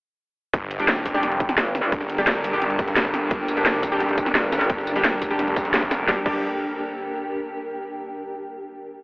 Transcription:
0.53 detuned saw bass G1, synth drone G3 D4 A4 A#4, ambient pad D4, kick, closed hi-hat
0.71 closed hi-hat
0.80 synth stab G3 D4 G4, closed hi-hat
0.88 snare, closed hi-hat
1.00 ambient pad G4
1.06 detuned saw bass F1, kick, snare, closed hi-hat, open hi-hat
1.14 synth stab G3 D4 G4
1.23 ambient pad G5, snare, closed hi-hat
1.32 closed hi-hat
1.40 kick, closed hi-hat
1.47 ambient pad A#3, snare, closed hi-hat
1.58 wobble bass G1, snare, closed hi-hat
1.75 snare, closed hi-hat, open hi-hat
1.84 closed hi-hat
1.92 detuned saw bass G1, kick, closed hi-hat
2.01 snare
2.10 closed hi-hat
2.18 synth stab G3 D4 G4, snare, closed hi-hat
2.27 snare, closed hi-hat
2.44 detuned saw bass G1, closed hi-hat, open hi-hat
2.53 synth stab G3 D4 G4, closed hi-hat
2.62 snare, closed hi-hat
2.70 closed hi-hat
2.79 detuned saw bass G1, kick, snare, closed hi-hat
2.88 snare, closed hi-hat
2.96 snare, closed hi-hat
3.05 kick
3.14 snare, closed hi-hat, open hi-hat
3.31 detuned saw bass G1, kick, closed hi-hat
3.48 closed hi-hat, tambourine
3.57 synth stab G3 D4 G4, closed hi-hat
3.66 snare, closed hi-hat, tambourine
3.83 detuned saw bass F1, kick, snare, closed hi-hat, open hi-hat, tambourine
3.92 synth stab G3 D4 G4
4.00 snare, closed hi-hat
4.09 closed hi-hat
4.18 kick, closed hi-hat, tambourine
4.26 snare, closed hi-hat
4.35 wobble bass G1, snare, closed hi-hat
4.52 snare, closed hi-hat, open hi-hat, tambourine
4.61 snare, closed hi-hat
4.70 detuned saw bass G1, kick, closed hi-hat
4.78 snare
4.87 closed hi-hat, tambourine
4.96 synth stab G3 D4 G4, snare, closed hi-hat
5.04 snare, closed hi-hat, tambourine
5.22 detuned saw bass F1, kick, closed hi-hat, open hi-hat, tambourine
5.30 synth stab G3 D4 G4, closed hi-hat
5.39 snare, closed hi-hat
5.48 closed hi-hat
5.56 kick, snare, closed hi-hat, tambourine
5.65 snare, closed hi-hat
5.74 snare, closed hi-hat
5.82 kick
5.91 snare, closed hi-hat, open hi-hat, tambourine
6.08 detuned saw bass G1, synth stab G3 D4 G4, ambient pad D4, kick, snare
6.26 detuned saw bass G1, synth stab G3 D4 G4, kick, crash

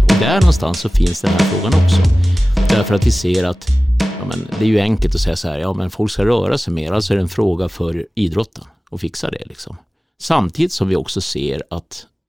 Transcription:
0.09 snare, closed hi-hat
0.41 kick, closed hi-hat
0.74 closed hi-hat
0.93 sub bass D#1
1.06 closed hi-hat
1.27 snare
1.39 snare, open hi-hat
1.72 sub bass F2, snare, closed hi-hat
1.92 snare
2.05 kick, closed hi-hat
2.24 closed hi-hat
2.37 sub bass F1, closed hi-hat
2.56 sub bass F1, snare
2.69 snare, closed hi-hat
3.02 kick, closed hi-hat
3.34 closed hi-hat
3.67 sub bass C2, closed hi-hat
3.87 sub bass A#1
4.00 snare, closed hi-hat
4.32 closed hi-hat
4.52 snare
4.98 sub bass F1
5.17 sub bass F1
6.16 sub bass D#1
6.94 sub bass F2
7.59 sub bass F1
7.78 sub bass F1
8.90 sub bass F1
9.09 sub bass C2

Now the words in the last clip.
Och där någonstans så finns den här frågan också. Därför att vi ser att ja, men det är ju enkelt att säga så här, ja men folk ska röra sig mer, alltså är det en fråga för idrotten att fixa det. Liksom. Samtidigt som vi också ser att